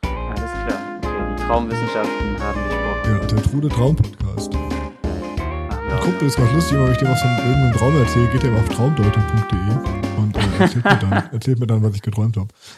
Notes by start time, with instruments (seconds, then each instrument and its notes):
0.03 analog synth bass A#1, clean electric guitar C#4 G4 B4, kick, closed hi-hat
0.16 clean electric guitar D4 G#4 C5
0.36 trumpet F4, kick, closed hi-hat
0.53 analog synth bass G#1, muted clean electric guitar stroke, snare
0.69 reed electric piano G#3 C4 D4 F4, snare, closed hi-hat
0.88 muted clean electric guitar stroke
1.02 analog synth bass A#1, reed electric piano G#3 C4 D4 F4, clean electric guitar D4 G#4 C5, trumpet G#4, kick, closed hi-hat
1.19 analog synth bass A#1, reed electric piano G#3 C4 D4 F4
1.37 analog synth bass A#1, trumpet G#4, muted clean electric guitar stroke, closed hi-hat
1.53 muted clean electric guitar stroke, kick, snare
1.70 analog synth bass A#2, trumpet A#4, closed hi-hat
1.87 clean electric guitar D4 G#4 C5, snare, closed hi-hat
2.03 reed electric piano G#3 C4 D4 F4, clean electric guitar D4 G#4 C5, trumpet A#4, snare, closed hi-hat
2.20 analog synth bass A#1, kick
2.37 analog synth bass C2, trumpet C#5, muted clean electric guitar stroke, snare, open hi-hat
2.54 analog synth bass B1, clean electric guitar D4 G#4 C5, trumpet D5
2.69 analog synth bass A#1, reed electric piano G#3 C4 D4 G#4, clean electric guitar C#4 G4 B4, closed hi-hat
2.84 clean electric guitar D4 G#4 C5
3.03 reed electric piano G#3 C4 D4 G4, kick, closed hi-hat
3.20 analog synth bass A#1, reed electric piano G#3 C4 D4 F4, muted clean electric guitar stroke, snare
3.37 snare, closed hi-hat
3.55 muted clean electric guitar stroke
3.70 analog synth bass A#1, clean electric guitar D4 G#4 C5, kick, closed hi-hat
3.86 analog synth bass A#1, muted clean electric guitar stroke, closed hi-hat
4.03 muted clean electric guitar stroke, closed hi-hat
4.20 muted clean electric guitar stroke, kick
4.37 analog synth bass D2, reed electric piano G#3 C4 D4 G4, closed hi-hat
4.53 analog synth bass D2, clean electric guitar D4 G#4 C5, kick, snare, closed hi-hat
4.70 analog synth bass D2, clean electric guitar D4 G#4 C5, snare, closed hi-hat
5.04 analog synth bass E2, reed electric piano G#3 C4 D4 F4, muted clean electric guitar stroke, kick, open hi-hat
5.22 clean electric guitar D4 G#4 C5, snare
5.37 analog synth bass D#2, clean electric guitar E4 F#4 C5, kick, closed hi-hat
5.51 clean electric guitar F4 G4 C#5
5.71 trumpet A#4, kick, closed hi-hat
5.87 analog synth bass C#2, muted clean electric guitar stroke, snare
6.04 reed electric piano G3 A#3 C#4 F4, snare, closed hi-hat
6.21 muted clean electric guitar stroke
6.37 analog synth bass D#2, reed electric piano G3 A#3 C#4 F4, clean electric guitar F4 G4 C#5, trumpet C#5, kick, snare, open hi-hat
6.53 analog synth bass D#2, reed electric piano F#3 A#3 C#4 F4, muted clean electric guitar stroke
6.61 reed electric piano G3
6.70 analog synth bass D#2, trumpet D#5, muted clean electric guitar stroke, closed hi-hat
6.87 muted clean electric guitar stroke, kick, snare
7.03 analog synth bass D#3, trumpet F5, closed hi-hat
7.22 clean electric guitar F4 G4 C#5, snare
7.37 reed electric piano G3 A#3 C#4 F4, clean electric guitar F4 G4 C#5, snare, closed hi-hat
7.54 analog synth bass D#2, kick
7.71 analog synth bass F2, trumpet C#5, muted clean electric guitar stroke, open hi-hat
7.87 analog synth bass E2, clean electric guitar F4 G4 C#5
8.03 analog synth bass D#2, reed electric piano G3 A#3 C#4 D#4, clean electric guitar F4 G4 C#5, closed hi-hat
8.36 reed electric piano G3 A#3 C#4 F4, trumpet A#4, kick, closed hi-hat
8.53 analog synth bass D#2, reed electric piano G3 A#3 C#4 D#4, muted clean electric guitar stroke, snare
8.60 reed electric piano F4
8.70 trumpet G4, snare, closed hi-hat
8.86 muted clean electric guitar stroke
9.02 analog synth bass D#2, clean electric guitar F4 G4 C#5, kick, closed hi-hat
9.20 analog synth bass D#2, closed hi-hat
9.37 muted clean electric guitar stroke, closed hi-hat
9.52 muted clean electric guitar stroke, kick
9.68 analog synth bass G2, reed electric piano G3 A#3 C#4 D#4, closed hi-hat
9.76 reed electric piano F4
9.84 analog synth bass G2, clean electric guitar F4 G4 C#5, kick, snare, closed hi-hat
10.02 analog synth bass G2, clean electric guitar F4 G4 C#5, snare, closed hi-hat
10.35 analog synth bass B1, reed electric piano G3 A#3 C#4 G4, muted clean electric guitar stroke, kick, open hi-hat
10.53 clean electric guitar F4 G4 C#5, snare